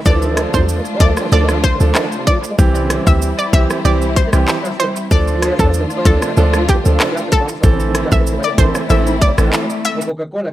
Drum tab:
HH |--x---x---x---x-|--x---x---x---x-|--x---x---x---x-|--x---x---x---x-|
SH |xxxxxxxxxxxxxxxx|xxxxxxxxxxxxxxxx|xxxxxxxxxxxxxxxx|xxxxxxxxxxxxxxxx|
CP |------------x---|------------x---|------------x---|------------x---|
SD |--r----r-r--r---|--r----r---r----|--r----r-r--r---|--r----r---r----|
BD |o--o--o---o---o-|o--o--o---o-----|o--o--o---o---o-|o--o--o---o-----|